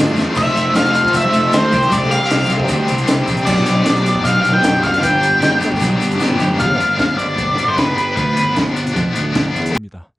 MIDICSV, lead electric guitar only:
0, 0, Header, 1, 2, 480
1, 0, Start_track
1, 0, Tempo, 391645
1, 438, Time_signature, 4, 2, 24, 8
1, 11983, End_track
2, 0, Start_track
2, 0, Title_t, "Lead electric guitar"
2, 0, Program_c, 0, 29
2, 456, Note_on_c, 0, 76, 103
2, 927, Note_off_c, 0, 76, 0
2, 932, Note_on_c, 0, 77, 102
2, 1415, Note_off_c, 0, 77, 0
2, 1422, Note_on_c, 0, 76, 94
2, 1887, Note_on_c, 0, 72, 84
2, 1898, Note_off_c, 0, 76, 0
2, 2360, Note_on_c, 0, 74, 86
2, 2370, Note_off_c, 0, 72, 0
2, 2584, Note_off_c, 0, 74, 0
2, 2584, Note_on_c, 0, 77, 94
2, 3062, Note_off_c, 0, 77, 0
2, 4230, Note_on_c, 0, 74, 89
2, 5203, Note_off_c, 0, 74, 0
2, 5208, Note_on_c, 0, 77, 88
2, 5558, Note_on_c, 0, 79, 110
2, 5580, Note_off_c, 0, 77, 0
2, 5898, Note_off_c, 0, 79, 0
2, 5926, Note_on_c, 0, 77, 106
2, 6170, Note_on_c, 0, 79, 92
2, 6175, Note_off_c, 0, 77, 0
2, 6840, Note_off_c, 0, 79, 0
2, 8084, Note_on_c, 0, 77, 103
2, 8795, Note_off_c, 0, 77, 0
2, 8799, Note_on_c, 0, 74, 89
2, 9416, Note_on_c, 0, 72, 78
2, 9429, Note_off_c, 0, 74, 0
2, 9528, Note_off_c, 0, 72, 0
2, 9533, Note_on_c, 0, 71, 88
2, 9760, Note_off_c, 0, 71, 0
2, 9775, Note_on_c, 0, 71, 78
2, 9988, Note_off_c, 0, 71, 0
2, 10003, Note_on_c, 0, 71, 70
2, 10462, Note_off_c, 0, 71, 0
2, 11983, End_track
0, 0, End_of_file